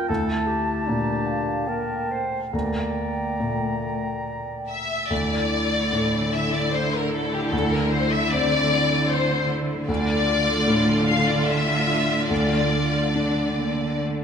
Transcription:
Already playing: C4 F4
0.09 D2 E4 A4 A5
0.47 G4
0.86 A#2 D4 A#5
1.27 F5
1.67 A#3 A#4 G5
2.11 C5
2.53 D2 A#3 D5 G5 A#5
3.40 A#2 A3
4.69 E5
5.10 D2 D3 A3 E4 D5
5.93 A2
6.35 E5
6.56 D5
6.75 C5
6.95 A#4
7.15 A4
7.35 G4
7.52 D2 A4
7.73 A#4
7.91 C5
8.12 E5
8.32 C4 D5
9.10 C5
9.88 D2 D3 A3 F4 D5
10.67 A2
11.07 F5
11.26 D5
11.46 E5
12.30 D2 D5
13.15 D4
13.59 A#3
14.01 A3

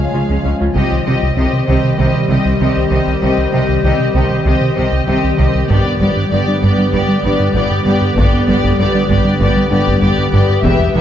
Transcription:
Already playing: F3 G#3 F4 G#4 C#5 F5
0.14 C#2 C#3 G#3 C#4 F4
0.29 C#2 C#3 G#3 C#4
0.45 C#2 C#4
0.60 C#2 F3 C#4 F4
0.74 C2 C3 D#3 G3 C4 G4 C5 D#5, taiko
0.91 C2 D#3
1.05 C2 C3 C4 G4 D#5
1.22 C2 C3
1.37 C2 C3 C4 G4 D#5
1.53 C3 G3
1.67 C2 C3 C4 G4 D#5
1.83 C3 G3
1.98 C2 C3 C4 G4 D#5
2.14 C3
2.29 C2 C3 G3 C4 G4 D#5
2.45 C2 C3
2.60 C2 C3 C4 G4 D#5
2.76 C2 C4
2.90 C2 C3 C4 G4 D#5
3.07 C2
3.21 C2 C3 C4 G4 D#5
3.37 C2 D#3
3.52 C2 C3 C4 G4 D#5
3.68 C2 C3
3.84 C2 C3 C4 G4 D#5
3.98 C3 G3
4.13 C2 C3 C4 G4 D#5
4.29 C3 G3
4.45 C2 C3 C4 G4 D#5
4.62 C3
4.76 C2 C3 G3 C4 G4 D#5
4.92 C2 C3
5.07 C2 C3 C4 G4 D#5
5.23 C2 C4
5.38 C2 C3 C4 G4 D#5
5.55 C2
5.69 G1 G2 D3 G3 B3 G4 B4 D5, taiko
5.85 G2 B3
6.00 G1 G2 G3 B3 G4 D5
6.16 G2 G3
6.32 G1 G2 B3 G4 D5
6.48 G3 D4
6.62 G1 G2 G3 B3 G4 D5, taiko
6.78 G3 D4
6.93 G1 G2 G3 B3 G4 D5
7.09 G3
7.24 G1 G2 G3 B3 D4 G4 D5
7.40 G2 G3
7.55 G1 G2 B3 G4 D5
7.71 G2 G4
7.86 G1 G2 G3 B3 G4 D5
8.02 G2
8.16 G1 G2 G3 B3 G4 D5, taiko
8.33 G2 B3
8.48 G1 G2 G3 B3 G4 D5
8.63 G2 G3, taiko
8.78 G1 G2 B3 G4 D5
8.95 G3 D4
9.09 G1 G2 G3 B3 G4 D5, taiko
9.25 G3 D4
9.40 G1 G2 G3 B3 G4 D5, taiko
9.57 G3
9.71 G1 G2 G3 B3 D4 G4 D5
9.87 G2 G3, taiko
10.02 G1 G2 B3 G4 D5
10.19 G2
10.32 G1 G2 G3 B3 G4 D5
10.49 G2
10.64 E1 E2 E3 G3 B3 G4 B4 E5, taiko
10.80 E2 G3
10.94 E1 E2 E3 B3 G4 E5

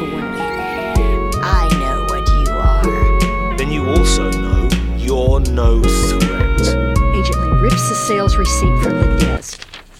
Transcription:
Already playing: E3 F#3 G#3 A#3 E4 F#4 G#4 A#4
0.22 A#4
0.40 G#5
0.58 F#5
0.77 E5
0.95 F#1 E3 F#3 A3 E4 F#4 G#4 A4 C#5, kick, closed hi-hat
1.32 C#3 D#5, closed hi-hat
1.52 F#1, kick
1.70 snare, closed hi-hat
2.08 G#1, closed hi-hat
2.27 F#1, kick
2.46 E5, closed hi-hat
2.64 F#1, kick
2.82 F#3 E4 G#4 A4 C#5, closed hi-hat
3.02 F#1, kick
3.20 snare, closed hi-hat
3.52 F4
3.58 F#4, closed hi-hat
3.77 F#2
3.94 F#1 C#3 F#3 A#3 C#4 E4 A#4, kick, closed hi-hat
4.32 closed hi-hat
4.52 A#1, kick
4.70 snare, closed hi-hat
5.08 closed hi-hat
5.27 C#2, kick
5.45 closed hi-hat
5.64 F#1, kick
5.82 F#3 C#4 E4 G#4 A#4, kick, closed hi-hat
6.02 kick, cross-stick
6.20 A#4, snare, closed hi-hat
6.39 B1, kick, cross-stick
6.56 B2 G#3 B3 D#4 C5, closed hi-hat
6.67 C#5
6.95 B1 C#5, kick, closed hi-hat
7.32 D#5, closed hi-hat
7.52 B2, kick
7.70 snare, closed hi-hat
8.08 closed hi-hat
8.26 B1, kick
8.45 C#5, closed hi-hat
8.63 B2, kick
8.81 B2 G#3 D#4 A#4 C#5, closed hi-hat
9.01 B1, kick, cross-stick
9.20 snare, closed hi-hat

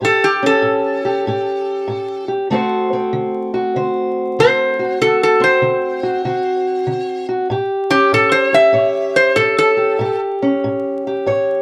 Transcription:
0.01 A2 G4
0.05 A4
0.24 G4
0.43 C#4 A4
0.62 A2
1.05 G4
1.27 A2 G4
1.88 A2
2.28 G4
2.50 D3 A3 C4 F#4 C5
2.93 C4
3.13 D3
3.54 F#4
3.76 D3 C5
4.39 D3 C5
4.79 F#4
5.01 D3 F#4 A4
5.23 A4
5.40 C4 C5
5.62 D3
6.03 F#4
6.25 D3 F#4
6.87 D3
7.29 F#4
7.50 A2 G4
7.90 C#4 G4
8.12 A2 A4
8.32 C5
8.53 G4 E5
8.73 A2 C#5
9.16 C5
9.36 A2 A4
9.58 A4
9.77 G4
9.99 A2 G4
10.42 C#4
10.64 A2
11.07 G4
11.26 A2 C#5

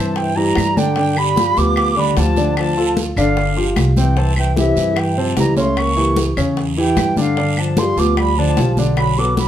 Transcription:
Already playing: G2 C3 E3 C4 C5 A5
0.16 E3 G5, high bongo, high conga, long guiro
0.36 E3 G3 E4 G4 A#5, high bongo, high conga
0.55 G2, high bongo, low bongo, high conga, short guiro, claves
0.76 D3 D4 D5 G5, high conga, short guiro
0.96 D3 D4 D5, high bongo, high conga, long guiro
1.17 G3 B5, high conga, claves
1.36 F3 F4 G4, high bongo, high conga, short guiro
1.57 D2 F3 B3 F4 G4 D6, high bongo, high conga, short guiro
1.76 high bongo, high conga, long guiro, claves
1.97 D3 G3 D4 D5 B5, high bongo, high conga
2.17 D2 F3 F4 G4 A5, high bongo, low bongo, high conga, short guiro
2.37 D3 D4 D5, high bongo, high conga, short guiro
2.57 F3 A5, high bongo, high conga, long guiro, claves
2.77 F3 F4 A4, high conga
2.97 high bongo, high conga, short guiro
3.16 G1 D3 D4 D5 F5, high bongo, high conga, short guiro, claves
3.37 high bongo, high conga, long guiro
3.57 F3 F4 G4, high bongo, high conga
3.76 C2, high bongo, low bongo, high conga, short guiro, claves
3.97 C3 E3 C4 C5 G5, high conga, short guiro
4.17 C3 E3 C4 C5 A5, high bongo, high conga, long guiro
4.36 E3 G5, high conga, claves
4.56 C3 E3 E4 G4 E5, high bongo, high conga, short guiro
4.76 G2 E3 E4 G4, high bongo, high conga, short guiro
4.96 E3 G5, high bongo, high conga, long guiro, claves
5.17 C3 F3 C4 C5 A5, high bongo, high conga
5.37 C#2 E3 G3 E4 G4 A#5, high bongo, low bongo, high conga, short guiro
5.56 C#3 A3 C#4 C#5 C6, high bongo, high conga, short guiro
5.77 A#3 C#6, high bongo, high conga, long guiro, claves
5.97 E3 E4 G4, high conga
6.16 high bongo, high conga, short guiro
6.37 E2 C#3 C#4 C#5, high bongo, high conga, short guiro, claves
6.57 high bongo, high conga, long guiro
6.77 E3 E4 G4 G5, high bongo, high conga
6.97 G2, high bongo, low bongo, high conga, short guiro, claves
7.17 D3 D4 D5 F5, high conga, short guiro
7.37 D3 D4 D5, high bongo, high conga, long guiro
7.57 F3 A5, high conga, claves
7.77 F3 G3 F4 G4 C6, high bongo, high conga, short guiro
7.97 D2 F3 B3 F4 G4 D6, high bongo, high conga, short guiro
8.17 G3 B5, high bongo, high conga, long guiro, claves
8.37 D3 F3 D4 D5 A5, high bongo, high conga
8.57 B1 F3 F4 G4, high bongo, low bongo, high conga, short guiro
8.77 D3 D4 D5, high bongo, high conga, short guiro
8.97 F#3 B5, high bongo, high conga, long guiro, claves
9.17 F#3 B3 F#4 A4 D6, high conga
9.37 F#3 B5, high bongo, high conga, short guiro

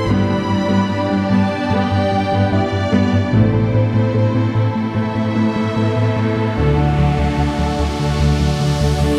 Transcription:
Already playing: D4 D5
0.08 G1 G2 G3 B3 D4 G4 D5 B5
0.28 G2 B3 G4
0.49 G2 G3 B3
0.69 G2 G3 B3
0.89 G2 B3 G4
1.09 G2 G3 B3
1.29 G2 G3 B3 A5
1.50 G3
1.70 G2 G3 B3 G5
1.91 G2 B3
2.11 G2 G3 D4
2.32 G2 G3 B3
2.51 G2 B3 E4 D5 E5
2.72 G2 G3 G4
2.92 G2 G3 B3
3.12 G2 B3 G4
3.31 A1 A2 A3 C4 E4 A4 C5 E5, riser
3.52 A2 A3 A4
3.72 A2 E3 C4
3.93 A2 A3
4.13 A2 A3 A4
4.33 A2 E3 C4
4.54 A2 A3
4.75 A3
4.93 A2 A3 E5
5.14 A2 A3 C4
5.34 A2 E3 A3 E4
5.54 A2 A3
5.76 A2 A3 B3 C4 B4
5.95 A2 E3 A4
6.16 A2 A3
6.36 A2 A3 A4
6.57 D2 D3 A3 D4 F#4 D5 F#5
6.77 D2 D3 A3 D4
6.97 D2 D3 F#3
7.17 D2 D3 A3
7.37 D2 D3 A3 D4
7.58 D2 D3 F#3
7.78 D2 D3 A3
7.99 D3
8.19 D2 D3 A3
8.39 D2 D3 F#3 A3
8.60 D3 F#3 A3
8.79 D2 D3 A3
9.00 D2 D3 F#3 A3 D4 D5

